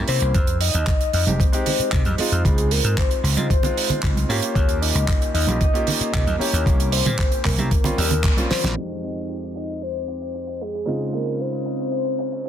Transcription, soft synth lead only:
0.08 C5
0.61 D#5
1.13 D#5
1.40 C5
2.19 G#4
2.45 G#4
2.71 A#4
2.98 C5
4.29 C#5
4.82 D#5
5.34 D#5
6.40 C#5
6.93 C5
7.46 A#4
8.51 C5
9.04 D#5
9.56 D#5
9.82 C5
10.61 G#4
10.88 G#4
11.14 A#4
11.40 C5

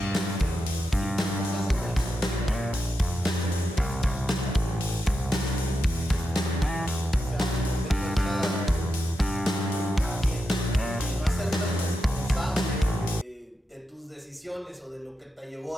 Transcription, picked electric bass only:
Already playing: G2
0.40 E2
0.92 G2
1.70 A#1
1.96 A#1
2.48 A#2
2.73 A#1
3.00 F2
3.78 C2
4.03 C2
4.55 A1
5.07 C2
5.84 E2
6.10 E2
6.62 E3
6.87 E2
7.13 B1
7.90 G2
8.16 G2
8.67 E2
9.19 G2
9.97 A#1
10.23 A#1
10.75 A#2
11.00 A#1
11.27 F2
12.04 C2
12.30 C2
12.82 A1

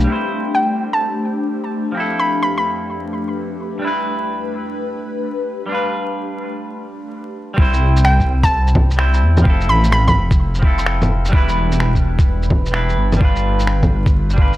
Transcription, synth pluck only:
0.55 G5
0.93 A5
2.19 B5
2.43 B5
2.58 B5
8.05 G5
8.44 A5
9.69 B5
9.92 B5
10.08 B5

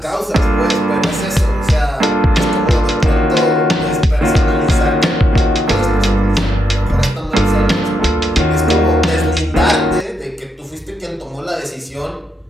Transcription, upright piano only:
0.34 G2 A#3 D4 F4 A4
2.00 G2 A#3 D4 F4 A4
2.36 G2 A#3 D4 F4 A4
2.66 G2 A#3 D4 F4 A4
3.03 D#3 A#3 C#4 F4 F#4
3.34 D#3 A#3 C#4 F4 F#4
4.21 D#3 A#3 C#4 F4 F#4
4.69 D#3 A#3 C#4 F4 F#4
5.33 D#3 A#3 C#4 F4 F#4
5.68 G2 A#3 D4 F4 A4
7.33 G2 A#3 D4 F4 A4
7.70 G2 A#3 D4 A4
7.99 G2 A#3 D4 F4 A4
8.36 D#3 A#3 C#4 F4 F#4
8.68 D#3 A#3 C#4 F4 F#4
9.54 D#3 A#3 C#4 F4 F#4

